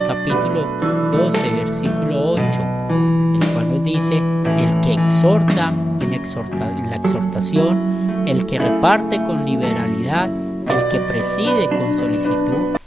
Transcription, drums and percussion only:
0.30 closed hi-hat
0.82 closed hi-hat
1.33 snare, closed hi-hat
1.85 kick, closed hi-hat
2.37 kick, closed hi-hat
2.89 closed hi-hat
3.40 snare, closed hi-hat
3.93 closed hi-hat
4.45 closed hi-hat
4.97 closed hi-hat
5.49 snare, closed hi-hat
6.01 kick, closed hi-hat

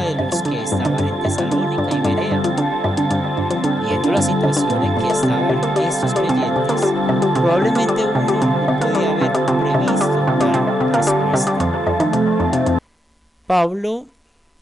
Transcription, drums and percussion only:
0.19 low woodblock
0.32 closed hi-hat
0.45 closed hi-hat
0.85 closed hi-hat, low woodblock
0.98 closed hi-hat
1.25 low woodblock
1.38 closed hi-hat
1.51 closed hi-hat
1.91 closed hi-hat
2.05 closed hi-hat
2.18 low woodblock
2.44 closed hi-hat
2.58 closed hi-hat
2.84 low woodblock
2.97 closed hi-hat
3.11 closed hi-hat
3.51 closed hi-hat
3.64 closed hi-hat
4.04 closed hi-hat
4.17 closed hi-hat
4.43 low woodblock
4.57 closed hi-hat
4.70 closed hi-hat
5.10 closed hi-hat, low woodblock
5.23 closed hi-hat
5.50 low woodblock
5.63 closed hi-hat
5.76 closed hi-hat
6.16 closed hi-hat
6.29 closed hi-hat
6.42 low woodblock
6.69 closed hi-hat
6.82 closed hi-hat
7.09 low woodblock
7.22 closed hi-hat
7.35 closed hi-hat
7.75 closed hi-hat
7.89 closed hi-hat
8.28 closed hi-hat
8.42 closed hi-hat
8.68 low woodblock
8.81 closed hi-hat
8.95 closed hi-hat
9.35 closed hi-hat, low woodblock
9.48 closed hi-hat
9.74 low woodblock
9.88 closed hi-hat
10.01 closed hi-hat
10.41 closed hi-hat
10.54 closed hi-hat
10.67 low woodblock
10.94 closed hi-hat
11.07 closed hi-hat
11.34 low woodblock
11.47 closed hi-hat
11.60 closed hi-hat
11.87 low woodblock
12.00 closed hi-hat, low woodblock
12.13 closed hi-hat
12.53 closed hi-hat
12.66 closed hi-hat

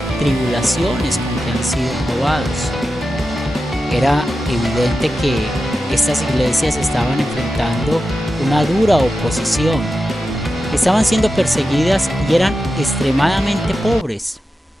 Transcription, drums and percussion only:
0.09 kick
0.27 kick, open hi-hat
0.63 snare, open hi-hat
0.82 kick
1.00 kick, open hi-hat
1.36 snare
1.54 snare
1.73 kick, crash
1.90 crash
2.00 kick
2.08 snare, crash
2.27 kick, crash
2.45 kick, crash
2.64 kick, crash
2.82 snare, crash
3.01 crash
3.19 kick, crash
3.37 crash
3.46 kick
3.55 snare, crash
3.73 kick, crash
3.91 kick, crash
4.09 kick, crash
4.28 snare, crash
4.46 kick, crash
4.65 crash
4.82 crash
4.91 kick
5.00 snare, crash
5.19 kick, crash
5.37 kick, crash
5.55 kick, crash
5.73 snare, crash
5.91 kick, crash
6.09 crash
6.28 crash
6.37 kick
6.46 snare, crash
6.64 kick, crash
6.82 kick, crash
7.01 kick, crash
7.19 snare, crash
7.37 snare
7.55 kick, crash
7.73 crash
7.82 kick
7.91 snare, crash
8.09 kick, crash
8.28 kick, crash
8.45 crash
8.63 snare, crash
8.82 crash
8.99 kick, crash
9.19 crash
9.28 kick
9.37 snare, crash
9.55 kick, crash
9.73 kick, crash
9.92 crash
10.09 snare, crash
10.27 crash
10.45 kick, crash
10.64 crash
10.73 kick
10.82 snare, crash
11.00 kick, crash
11.18 kick, crash
11.37 crash
11.55 snare, crash
11.73 crash
11.91 kick, crash
12.10 crash
12.19 kick
12.28 snare, crash
12.46 kick, crash
12.65 kick, crash
12.83 crash
13.01 snare, crash
13.19 crash
13.37 kick, crash
13.56 crash
13.64 kick
13.73 snare, crash
13.92 kick, crash

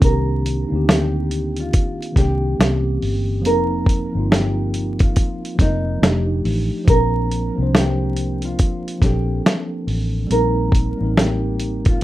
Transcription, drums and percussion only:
0.02 kick, closed hi-hat
0.46 closed hi-hat
0.89 snare, closed hi-hat
1.31 closed hi-hat
1.56 closed hi-hat
1.73 kick, closed hi-hat
2.02 closed hi-hat
2.16 kick, snare, closed hi-hat
2.61 snare, closed hi-hat
3.02 open hi-hat
3.45 closed hi-hat
3.86 kick, closed hi-hat
4.32 snare, closed hi-hat
4.74 closed hi-hat
4.99 kick, closed hi-hat
5.16 kick, closed hi-hat
5.45 closed hi-hat
5.59 kick, snare, closed hi-hat
6.03 snare, closed hi-hat
6.45 open hi-hat
6.88 kick, closed hi-hat
7.31 closed hi-hat
7.75 snare, closed hi-hat
8.17 closed hi-hat
8.42 closed hi-hat
8.59 kick, closed hi-hat
8.88 closed hi-hat
9.02 kick, snare, closed hi-hat
9.46 snare, closed hi-hat
9.88 open hi-hat
10.31 closed hi-hat
10.72 kick, closed hi-hat
11.17 snare, closed hi-hat
11.60 closed hi-hat
11.85 kick, closed hi-hat

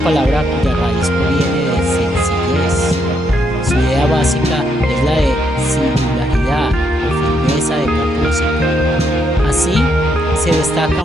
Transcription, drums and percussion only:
0.25 kick
0.63 kick, floor tom
1.20 floor tom
1.39 snare
1.77 floor tom
2.15 floor tom
2.72 floor tom
2.91 snare
3.29 kick
3.67 floor tom
4.24 floor tom
4.44 snare
4.82 floor tom
5.19 kick, floor tom
5.95 snare
6.33 kick, floor tom
6.71 kick, floor tom
7.28 floor tom
7.47 snare
7.85 floor tom
8.22 floor tom
8.80 floor tom
8.99 snare
9.37 kick
9.75 floor tom
10.32 floor tom
10.51 snare
10.89 floor tom

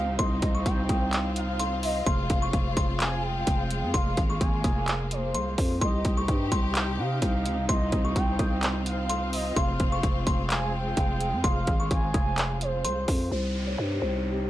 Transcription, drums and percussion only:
0.19 kick, closed hi-hat
0.42 kick, closed hi-hat
0.66 kick, closed hi-hat
0.89 kick, closed hi-hat
1.13 clap, closed hi-hat
1.36 closed hi-hat
1.60 closed hi-hat
1.83 open hi-hat
2.07 kick, closed hi-hat
2.30 kick, closed hi-hat
2.53 kick, closed hi-hat
2.77 kick, closed hi-hat
3.00 clap, closed hi-hat
3.47 kick, closed hi-hat
3.71 closed hi-hat
3.94 kick, closed hi-hat
4.17 kick, closed hi-hat
4.41 kick, closed hi-hat
4.64 kick, closed hi-hat
4.88 clap, closed hi-hat
5.11 closed hi-hat
5.34 closed hi-hat
5.58 kick, open hi-hat
5.81 kick, closed hi-hat
6.05 kick, closed hi-hat
6.28 kick, closed hi-hat
6.52 kick, closed hi-hat
6.75 clap, closed hi-hat
7.22 kick, closed hi-hat
7.46 closed hi-hat
7.69 kick, closed hi-hat
7.92 kick, closed hi-hat
8.16 kick, closed hi-hat
8.39 kick, closed hi-hat
8.63 clap, closed hi-hat
8.86 closed hi-hat
9.09 closed hi-hat
9.33 open hi-hat
9.56 kick, closed hi-hat
9.80 kick, closed hi-hat
10.03 kick, closed hi-hat
10.27 kick, closed hi-hat
10.50 clap, closed hi-hat
10.97 kick, closed hi-hat
11.21 closed hi-hat
11.44 kick, closed hi-hat
11.67 kick, closed hi-hat
11.91 kick, closed hi-hat
12.14 kick, closed hi-hat
12.38 clap, closed hi-hat
12.61 closed hi-hat
12.85 closed hi-hat
13.08 kick, open hi-hat

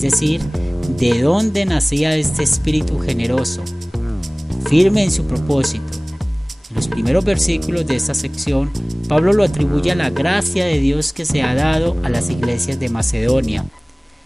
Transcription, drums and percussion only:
0.13 cross-stick
0.26 shaker
0.41 low conga, shaker
0.54 kick, shaker
0.83 low conga, shaker
0.98 shaker
1.11 cross-stick, shaker
1.40 shaker
1.55 shaker
1.68 kick, shaker
1.96 shaker
2.11 shaker
2.25 low conga, shaker
2.39 cross-stick
2.53 kick, shaker
2.68 shaker
2.81 kick, shaker
3.09 shaker
3.24 shaker
3.38 cross-stick, shaker
3.67 shaker
3.81 shaker
3.94 kick, shaker
4.23 shaker
4.38 shaker
4.52 shaker
4.66 cross-stick
4.80 shaker
4.94 low conga, shaker
5.07 kick, shaker
5.36 low conga, shaker
5.50 shaker
5.64 cross-stick, shaker
5.93 shaker
6.07 shaker
6.21 kick, shaker
6.50 shaker
6.64 shaker
6.78 low conga, shaker
6.92 cross-stick
7.05 kick, shaker
7.20 shaker
7.34 kick, shaker
7.62 shaker
7.77 shaker
7.90 cross-stick, shaker
8.19 shaker
8.34 shaker
8.47 kick, shaker
8.75 shaker
8.90 shaker
9.04 shaker
9.18 cross-stick
9.32 shaker
9.46 low conga, shaker
9.59 kick, shaker
9.88 low conga, shaker
10.03 shaker
10.16 cross-stick, shaker
10.45 shaker
10.60 shaker
10.73 kick, shaker
11.01 shaker
11.16 shaker
11.30 low conga, shaker
11.44 cross-stick
11.58 kick, shaker
11.73 shaker
11.86 kick, shaker
12.14 low conga, shaker
12.29 low conga, shaker
12.43 cross-stick, shaker
12.72 shaker
12.87 shaker
13.00 kick, shaker
13.28 kick, shaker
13.43 shaker
13.57 shaker

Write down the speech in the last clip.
decir, de dónde nacía este espíritu generoso, firme en su propósito. En los primeros versículos de esta sección, Pablo lo atribuye a la gracia de Dios que se ha dado a las iglesias de Macedonia.